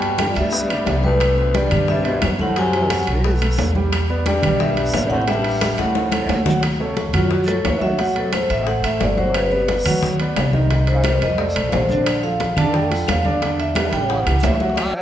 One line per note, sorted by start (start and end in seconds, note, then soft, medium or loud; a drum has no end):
0.00 0.30 G2 medium
0.00 0.27 B2 medium
0.00 0.13 G3 medium
0.00 0.13 G4 medium
0.00 0.13 G5 medium
0.00 0.26 G5 medium
0.00 high bongo soft
0.00 high conga soft
0.00 high timbale medium
0.18 0.47 G3 medium
0.18 0.47 G4 medium
0.18 0.47 G5 medium
0.18 high bongo medium
0.18 high conga medium
0.18 high timbale loud
0.18 low timbale medium
0.18 claves medium
0.29 0.36 F2 medium
0.29 0.36 D5 medium
0.36 0.83 D2 medium
0.36 1.01 G2 medium
0.36 1.00 E5 medium
0.36 high conga soft
0.36 high timbale medium
0.52 0.67 B3 medium
0.52 0.67 B4 medium
0.52 0.67 D5 medium
0.52 high bongo medium
0.52 high conga soft
0.70 0.98 B3 medium
0.70 0.98 B4 medium
0.70 0.99 D5 medium
0.70 high bongo soft
0.70 high conga soft
0.70 high timbale medium
0.70 claves medium
0.86 1.66 C2 medium
0.86 high bongo soft
0.86 low bongo medium
0.86 high conga medium
0.86 high timbale medium
0.86 low timbale medium
1.03 1.52 D2 medium
1.03 1.32 G3 medium
1.03 1.32 G4 medium
1.03 1.57 B4 medium
1.03 1.32 G5 medium
1.03 high bongo soft
1.03 high conga medium
1.20 high bongo medium
1.20 high conga soft
1.20 high timbale medium
1.20 claves medium
1.37 1.51 B3 medium
1.37 1.52 B4 medium
1.37 1.52 C5 medium
1.37 high bongo soft
1.37 high conga soft
1.54 1.87 G2 medium
1.54 1.68 G3 medium
1.54 1.68 G4 medium
1.54 1.87 D5 medium
1.54 1.68 G5 medium
1.54 high bongo medium
1.54 high conga medium
1.54 high timbale medium
1.54 low timbale medium
1.71 2.19 G2 medium
1.71 1.99 G3 medium
1.71 1.99 G4 medium
1.71 2.00 G5 medium
1.71 high conga soft
1.71 low conga medium
1.71 high timbale medium
1.71 claves medium
1.88 2.20 G2 medium
1.88 2.21 E5 loud
1.88 high bongo medium
1.88 high conga soft
2.05 2.33 B2 medium
2.05 2.34 B4 medium
2.05 2.34 C5 medium
2.05 high bongo soft
2.05 high conga soft
2.05 high timbale medium
2.22 3.02 F#2 medium
2.22 high bongo soft
2.22 low bongo medium
2.22 high conga medium
2.22 high timbale medium
2.22 low timbale medium
2.22 claves medium
2.39 2.56 A2 medium
2.39 2.54 A3 medium
2.39 2.54 A4 medium
2.39 2.54 C5 medium
2.39 2.58 F#5 loud
2.39 high bongo soft
2.39 high conga medium
2.56 3.04 C3 medium
2.56 2.84 F#3 medium
2.56 2.85 F#4 medium
2.56 2.85 F#5 medium
2.56 3.05 G#5 medium
2.56 high bongo medium
2.56 high conga soft
2.56 high timbale medium
2.73 high bongo soft
2.73 high conga soft
2.73 high timbale medium
2.90 3.18 F#3 medium
2.90 3.18 F#4 medium
2.90 3.19 F#5 medium
2.90 high bongo medium
2.90 high conga medium
2.90 high timbale loud
2.90 low timbale medium
2.90 claves medium
3.07 3.55 B1 medium
3.07 high conga soft
3.07 high timbale medium
3.24 3.38 A3 medium
3.24 3.39 A4 medium
3.24 3.39 B4 medium
3.24 high bongo medium
3.24 high conga soft
3.41 3.70 A3 medium
3.41 3.69 A4 medium
3.41 3.70 B4 medium
3.41 high bongo soft
3.41 high conga soft
3.41 high timbale medium
3.41 claves medium
3.58 4.38 E2 medium
3.58 high bongo soft
3.58 low bongo medium
3.58 high conga medium
3.58 high timbale medium
3.58 low timbale medium
3.75 4.04 G3 medium
3.75 4.04 G4 medium
3.75 4.04 G5 medium
3.75 high bongo soft
3.75 high conga medium
3.92 high bongo medium
3.92 high conga soft
3.92 high timbale medium
3.92 claves medium
4.09 4.24 B3 medium
4.09 4.24 B4 medium
4.09 4.24 D5 medium
4.09 high bongo soft
4.09 high conga soft
4.26 4.58 G2 medium
4.26 4.40 G3 medium
4.26 4.41 G4 medium
4.26 4.58 D5 medium
4.26 4.41 G5 medium
4.26 high bongo medium
4.26 high conga medium
4.26 high timbale medium
4.26 low timbale medium
4.43 4.91 B1 medium
4.43 4.72 G3 medium
4.43 4.72 G4 medium
4.43 4.72 G5 medium
4.43 high conga soft
4.43 low conga medium
4.43 high timbale medium
4.43 claves medium
4.60 5.07 G2 medium
4.60 5.13 E5 medium
4.60 high bongo medium
4.60 high conga soft
4.77 5.05 B3 medium
4.77 5.05 B4 medium
4.77 5.06 D5 medium
4.77 high bongo soft
4.77 high conga soft
4.77 high timbale medium
4.94 5.73 A1 medium
4.94 high bongo soft
4.94 low bongo medium
4.94 high conga medium
4.94 high timbale medium
4.94 low timbale medium
4.94 claves medium
5.10 5.26 A2 medium
5.10 5.25 C4 medium
5.10 5.25 C5 medium
5.10 5.26 E5 medium
5.10 5.26 F#5 loud
5.10 high bongo soft
5.10 high conga medium
5.27 5.75 G2 loud
5.27 5.56 G3 medium
5.27 5.56 G4 medium
5.27 5.75 E5 medium
5.27 5.56 G5 medium
5.27 high bongo medium
5.27 high conga soft
5.27 high timbale medium
5.44 high conga soft
5.44 high timbale medium
5.61 5.89 G3 medium
5.61 5.90 G4 medium
5.61 5.90 G5 medium
5.61 high bongo loud
5.61 high conga medium
5.61 high timbale medium
5.61 low timbale medium
5.61 claves medium
5.78 6.26 D2 medium
5.78 6.42 A2 medium
5.78 6.43 F#5 medium
5.78 high bongo medium
5.78 high conga soft
5.78 high timbale medium
5.95 6.09 A3 medium
5.95 6.10 A4 medium
5.95 6.09 C5 medium
5.95 low bongo medium
5.95 high conga soft
6.12 6.40 A3 medium
6.12 6.41 A4 medium
6.12 6.41 C5 medium
6.12 low bongo medium
6.12 high conga medium
6.12 high timbale medium
6.12 claves medium
6.29 7.08 D2 medium
6.29 low bongo loud
6.29 high timbale medium
6.29 low timbale medium
6.46 6.60 F#3 medium
6.46 6.60 F#4 medium
6.46 6.61 F#5 medium
6.46 low bongo medium
6.46 low conga medium
6.63 high bongo medium
6.63 high conga soft
6.63 high timbale medium
6.63 claves medium
6.79 7.08 A3 medium
6.79 7.08 A4 medium
6.79 7.08 C#5 medium
6.79 high bongo soft
6.79 high conga soft
6.97 high bongo soft
6.97 high conga medium
6.97 high timbale medium
6.97 low timbale medium
7.13 7.61 F#2 medium
7.13 7.42 F#3 medium
7.13 7.31 F4 medium
7.13 7.42 F#4 medium
7.13 7.42 F#5 medium
7.13 high conga soft
7.13 low conga medium
7.13 high timbale medium
7.13 claves medium
7.31 7.48 F#4 medium
7.31 high bongo medium
7.31 high conga soft
7.46 7.76 A3 medium
7.46 7.64 A4 medium
7.46 7.76 A4 medium
7.46 7.76 C#5 medium
7.46 high bongo soft
7.46 high conga soft
7.46 high timbale medium
7.65 8.44 D2 medium
7.65 7.82 C#5 medium
7.65 high bongo soft
7.65 low bongo medium
7.65 high conga medium
7.65 high timbale medium
7.65 low timbale medium
7.65 claves medium
7.81 7.96 F#3 medium
7.81 7.96 F#4 medium
7.81 7.99 E5 medium
7.81 7.96 F#5 medium
7.81 high bongo soft
7.81 high conga medium
7.98 8.27 F#3 medium
7.98 8.27 F#4 medium
7.98 8.27 F#5 medium
7.98 8.16 F#5 medium
7.98 high bongo medium
7.98 high conga soft
7.98 high timbale medium
8.15 8.33 A4 medium
8.15 high bongo soft
8.15 high conga soft
8.15 high timbale medium
8.32 8.61 A3 medium
8.32 8.61 A4 medium
8.32 8.61 C5 medium
8.32 8.50 C5 medium
8.32 high bongo medium
8.32 high conga medium
8.32 high timbale medium
8.32 low timbale medium
8.32 claves medium
8.50 8.81 A1 medium
8.50 8.67 E5 medium
8.50 high conga soft
8.50 high timbale medium
8.66 8.81 A3 medium
8.66 8.81 A4 medium
8.66 8.81 C5 medium
8.66 8.84 F#5 medium
8.66 high bongo medium
8.66 high conga soft
8.83 9.00 A1 medium
8.83 9.12 A3 medium
8.83 9.12 A4 medium
8.83 9.12 C5 medium
8.83 9.01 E5 medium
8.83 high bongo soft
8.83 high conga soft
8.83 high timbale medium
8.83 claves medium
9.00 9.80 G1 medium
9.00 9.18 D5 medium
9.00 high bongo soft
9.00 low bongo medium
9.00 high conga medium
9.00 high timbale medium
9.00 low timbale medium
9.17 9.45 F#3 medium
9.17 9.46 F#4 medium
9.17 9.34 C5 medium
9.17 9.46 F#5 medium
9.17 high bongo soft
9.17 high conga medium
9.34 9.99 B4 medium
9.34 high bongo medium
9.34 high conga soft
9.34 high timbale medium
9.34 claves medium
9.52 9.80 B3 medium
9.52 9.80 B4 medium
9.52 9.80 D5 medium
9.52 high bongo soft
9.52 high conga soft
9.68 high bongo medium
9.68 high conga medium
9.68 high timbale medium
9.68 low timbale medium
9.86 10.33 D2 medium
9.86 10.14 F#3 medium
9.86 10.14 F#4 medium
9.86 10.14 F#5 medium
9.86 high conga soft
9.86 low conga medium
9.86 high timbale medium
9.86 claves medium
10.03 high bongo medium
10.03 high conga soft
10.03 low conga medium
10.20 10.48 B3 medium
10.20 10.48 B4 medium
10.20 10.48 D5 medium
10.20 high bongo soft
10.20 high conga soft
10.20 high timbale medium
10.36 11.16 C2 medium
10.36 high bongo soft
10.36 low bongo medium
10.36 high conga medium
10.36 high timbale medium
10.36 low timbale medium
10.36 claves medium
10.53 10.68 D#3 medium
10.53 10.68 D#4 medium
10.53 10.68 D#5 medium
10.53 high bongo soft
10.53 high conga medium
10.70 10.99 D#3 medium
10.70 10.99 D#4 medium
10.70 10.99 D#5 medium
10.70 high bongo medium
10.70 high conga soft
10.70 high timbale medium
10.87 11.19 C5 medium
10.87 high bongo soft
10.87 high conga soft
10.87 high timbale medium
11.04 11.32 G3 medium
11.04 11.33 G4 medium
11.04 11.33 A#4 medium
11.04 high bongo medium
11.04 high conga medium
11.04 high timbale loud
11.04 low timbale medium
11.04 claves medium
11.21 11.53 F2 medium
11.21 11.38 D#5 loud
11.21 high conga soft
11.21 high timbale medium
11.38 11.53 A3 medium
11.38 11.53 A4 medium
11.38 11.53 C5 medium
11.38 11.70 D5 medium
11.38 high bongo medium
11.38 high conga soft
11.55 11.71 B1 medium
11.55 11.83 A3 medium
11.55 11.84 A4 medium
11.55 11.84 C5 medium
11.55 high bongo soft
11.55 high conga soft
11.55 high timbale medium
11.55 claves medium
11.72 12.51 A#1 medium
11.72 12.04 C5 medium
11.72 high bongo soft
11.72 low bongo medium
11.72 high conga medium
11.72 high timbale medium
11.72 low timbale medium
11.89 12.17 D3 medium
11.89 12.18 D4 medium
11.89 12.18 D5 medium
11.89 high bongo soft
11.89 high conga medium
12.06 high bongo medium
12.06 high conga soft
12.06 high timbale loud
12.06 claves medium
12.23 12.51 F3 medium
12.23 12.51 F4 medium
12.23 12.51 A4 medium
12.23 12.55 F5 medium
12.23 high bongo soft
12.23 high conga soft
12.40 high bongo medium
12.40 high conga medium
12.40 high timbale medium
12.40 low timbale medium
12.57 13.04 F2 medium
12.57 12.85 D3 medium
12.57 12.85 D4 medium
12.57 12.85 D5 medium
12.57 12.74 A5 loud
12.57 high conga soft
12.57 low conga medium
12.57 high timbale medium
12.57 claves medium
12.74 13.06 G5 medium
12.74 high bongo medium
12.74 high conga soft
12.91 13.19 F3 medium
12.91 13.19 F4 medium
12.91 13.19 A4 medium
12.91 high bongo soft
12.91 high conga soft
12.91 high timbale medium
13.08 13.87 E2 medium
13.08 13.40 F5 medium
13.08 high bongo soft
13.08 low bongo medium
13.08 high conga medium
13.08 high timbale loud
13.08 low timbale medium
13.08 claves medium
13.25 13.39 D3 medium
13.25 13.39 D4 medium
13.25 13.39 D5 medium
13.25 high bongo soft
13.25 high conga medium
13.42 13.70 D3 medium
13.42 13.70 D4 medium
13.42 13.70 D5 medium
13.42 high bongo medium
13.42 high conga soft
13.42 high timbale medium
13.58 13.91 E5 medium
13.58 high bongo soft
13.58 high conga soft
13.58 high timbale medium
13.75 14.04 G3 medium
13.75 14.04 G4 medium
13.75 14.04 B4 medium
13.75 high bongo medium
13.75 high conga loud
13.75 high timbale loud
13.75 low timbale medium
13.75 claves medium
13.93 14.24 A1 medium
13.93 14.09 G5 medium
13.93 high conga soft
13.93 high timbale medium
14.09 14.24 E3 medium
14.09 14.24 E4 medium
14.09 14.24 G4 medium
14.09 14.41 F#5 medium
14.09 high bongo medium
14.09 high conga soft
14.26 14.42 C#2 medium
14.26 14.54 E3 medium
14.26 14.54 E4 medium
14.26 14.55 G4 medium
14.26 high bongo soft
14.26 high conga soft
14.26 high timbale medium
14.26 claves medium
14.43 14.95 D2 medium
14.43 14.75 E5 medium
14.43 high bongo soft
14.43 low bongo medium
14.43 high conga medium
14.43 high timbale medium
14.43 low timbale medium
14.60 14.89 F#3 medium
14.60 14.89 F#4 medium
14.60 14.89 F#5 medium
14.60 high bongo soft
14.60 high conga medium
14.77 high bongo medium
14.77 high conga soft
14.77 high timbale medium
14.77 claves medium